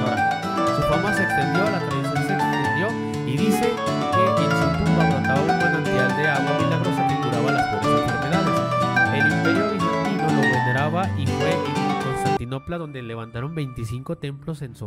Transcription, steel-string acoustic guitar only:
Already playing: A2
0.07 D4 F#4
0.18 E2
0.42 E3 G3 B3 E4
0.56 B3 E4
0.67 B2
0.92 E3 G3 B3 E4
1.06 B3 E4
1.16 A2
1.41 E3 A3 C#4 E4
1.66 B2
1.91 C#3
2.16 D3
2.40 D3 A3 D4 F#4
2.65 A2
2.88 D3 A3 D4 F#4
3.14 D3
3.37 D3 A3 D4 F#4
3.51 D4 F#4
3.63 A2
3.86 D3 A3 D4 F#4
4.01 D4 F#4
4.12 A2
4.37 E3 A3 C#4 E4
4.61 E2
4.86 E3 A3 C#4 E4
5.11 G2
5.36 D3 G3 B3 G4
5.49 B3 G4
5.60 D3
5.84 D3 G3 B3 G4
6.09 A2
6.34 E3 A3 C#4 E4
6.60 B2
6.85 C#3
7.09 D3
7.32 D3 A3 D4 F#4
7.47 D4 F#4
7.58 A2
7.82 D3 A3 D4 F#4
7.96 D4 F#4
8.08 E2
8.32 E3 G3 B3 E4
8.46 B3 E4
8.56 B2
8.80 E3 G3 B3 E4
8.94 B3 E4
9.05 A2
9.30 E3 A3 C#4 E4
9.43 C#4 E4
9.55 E2
9.79 E3 A3 C#4 E4
10.05 D3
10.28 D3 A3 D4 F#4
10.53 B2
10.78 A2
11.03 G2
11.26 D3 G3 B3 G4
11.51 D3
11.76 D3 G3 B3 G4
11.90 B3 G4
12.01 G2
12.25 D3 G3 B3 G4

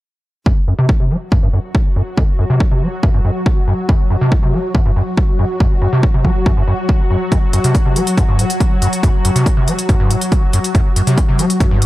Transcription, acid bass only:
0.46 F#2
0.68 F#2
0.79 C3
0.89 A2
1.00 C3
1.10 F#3
1.32 G2
1.43 G2
1.53 F#2
1.96 F#2
2.18 F#2
2.39 F#2
2.50 C3
2.60 A2
2.71 C3
2.82 F#3
3.03 G2
3.14 G2
3.25 F#2
3.68 F#2
3.89 F#2
4.10 F#2
4.21 C3
4.32 A2
4.43 C3
4.53 F#3
4.75 G2
4.86 G2
4.96 F#2
5.39 F#2
5.60 F#2
5.82 F#2
5.93 C3
6.03 A2
6.14 C3
6.25 F#3
6.46 G2
6.57 G2
6.68 F#2
7.11 F#2
7.32 F#2
7.53 F#2
7.64 C3
7.75 A2
7.86 C3
7.96 F#3
8.18 G2
8.29 G2
8.39 A2
8.82 F#2
9.03 F#2
9.25 F#2
9.36 C3
9.46 A2
9.57 C3
9.68 F#3
9.89 G2
10.00 G2
10.10 A2
10.53 F#2
10.75 F#2
10.96 F#2
11.07 C3
11.18 A2
11.29 C3
11.39 F#3
11.60 G2
11.71 G2
11.82 A2

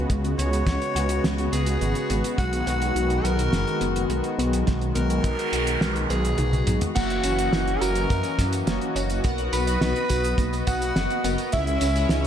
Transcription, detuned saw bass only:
0.10 C#2
0.38 C#2
0.67 C#2
0.95 C#2
1.24 C#2
1.53 C#2
1.81 G#1
2.10 G#1
2.38 B1
2.67 B1
2.96 B1
3.24 B1
3.53 F#1
3.81 F#1
4.10 B1
4.39 B1
4.68 B1
4.96 B1
5.24 B1
5.53 B1
5.81 B1
6.10 B1
6.38 B1
6.67 B1
6.97 F#1
7.24 F#1
7.53 F#1
7.82 F#1
8.10 F#2
8.39 F#2
8.67 F#1
8.96 F#1
9.25 B1
9.53 B1
9.81 B1
10.10 B1
10.38 B1
10.68 B1
10.96 F#1
11.24 F#1
11.54 C#2
11.81 C#2
12.10 C#2

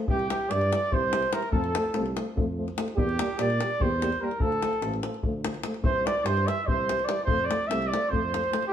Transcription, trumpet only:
0.10 G4
0.32 G4
0.52 D5
0.93 C5
1.34 A#4
1.51 A4
2.98 G4
3.42 D5
3.81 C5
4.24 A#4
4.43 A4
5.84 C5
6.06 D5
6.24 C5
6.46 E5
6.66 C5
7.06 D5
7.25 C5
7.44 D5
7.67 E5
7.87 D5
8.09 C5
8.69 G4

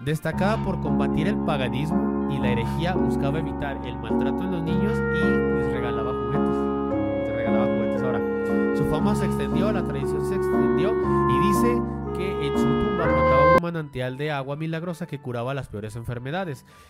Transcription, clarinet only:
4.67 A#4
5.76 G#4
6.91 C#5
7.96 A#4
8.99 G#4
10.02 F#4
11.04 F4
12.06 G#4
13.05 C5

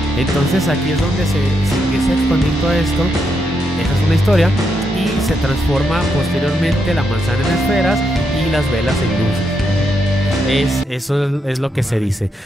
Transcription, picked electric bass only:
Already playing: D1
0.28 F1
0.99 G1
1.71 C2
2.42 D1
3.13 F1
3.85 G1
4.58 A1
5.29 D1
6.01 F1
6.72 G1
7.43 C2
8.16 D1
8.87 F1
9.60 G1
10.30 C2

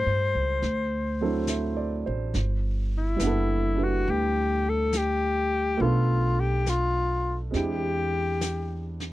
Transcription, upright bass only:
0.06 G2
0.35 C#2
0.62 D2
2.07 A1
2.35 G1
3.21 F#1
4.08 D2
5.80 B1
7.54 E2

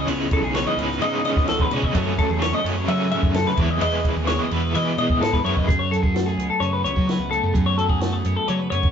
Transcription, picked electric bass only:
0.07 C#2
0.42 B1
0.77 C#2
1.00 C#3
1.36 C#2
1.71 B2
1.95 F#2
2.30 E2
2.65 F#2
2.88 F#3
3.23 F#2
3.57 E2
3.81 E2
4.16 D#2
4.51 E2
4.75 E3
4.98 B2
5.21 G#2
5.44 F#2
5.68 F#2
6.38 C#2
6.60 F#2
6.84 C#2
6.96 F#3
7.19 C#2
7.43 F#2
7.54 F#2
8.25 F#2
8.49 F#3
8.72 F#2

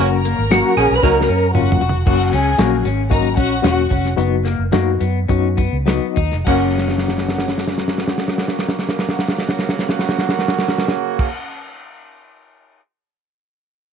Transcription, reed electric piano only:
Already playing: F#3
0.00 A#3 C#4 F#4
0.50 F#3 A#3 C#4 F#4
1.02 F#3 A#3 C#4 F#4
1.54 F#3 A#3 C#4 F4
2.06 F#3 A#3 C#4 F#4
2.58 F#3 A#3 C#4 F#4
3.10 F#3 A#3 C#4 F#4
3.62 F#3 A#3 C#4 F#4
4.16 F#3 B3 D#4 F#4
4.72 F#3 B3 D#4 F#4
5.29 F#3 B3 D#4 F#4
5.86 F#3 B3 D#4 F#4 D#5
6.45 F#3 A#3 C#4
6.49 F#4

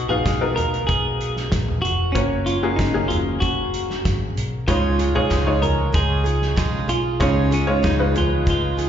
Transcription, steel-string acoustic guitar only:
4.67 C#3 G#3 D#4 F4 G#4
4.99 D#4 F4 G#4
5.30 C#3 G#3 D#4 F4 G#4
5.62 D#4 F4 G#4
5.92 G#3 D#4 F4 G#4
6.24 D#4 F4 G#4
6.56 C#3 G#3 D#4 F4 G#4
6.88 D#4 F4 G#4
7.20 C#3 G#3 D#4 F4 G#4
7.51 D#4 F4 G#4
7.83 C#3 G#3 D#4 F4 G#4
8.15 D#4 F4 G#4
8.46 G#3 D#4 F4 G#4
8.77 D#4 F4 G#4

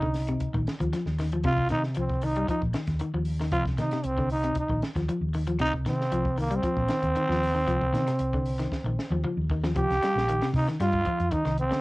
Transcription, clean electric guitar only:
0.02 D3
0.29 C3
0.54 D#3
0.81 F3
0.93 F3
1.20 D#3
1.33 F3
1.45 C3
1.70 D#3
1.97 F3
2.23 D#3
2.37 G3
2.48 F3
2.74 D#3
3.01 D#3
3.14 F3
3.41 D#3
3.53 F3
3.78 D#3
3.93 C3
4.18 D3
4.44 C3
4.70 D#3
4.96 F3
5.09 F3
5.35 D#3
5.47 F3
5.60 C3
5.86 D#3
6.12 F3
6.38 D#3
6.51 G3
6.64 F3
6.90 D#3
7.16 D#3
7.29 F3
7.55 D#3
7.67 F3
7.94 D#3
8.08 muted clean electric guitar stroke
8.34 D3
8.59 D#3
8.86 D#3
9.12 F3
9.24 F3
9.51 D#3
9.64 F3
9.76 F3
10.03 G3
10.29 D#3
10.43 C3
10.69 D#3
10.81 G3
11.07 F3
11.32 D#3
11.45 D#3
11.71 D3

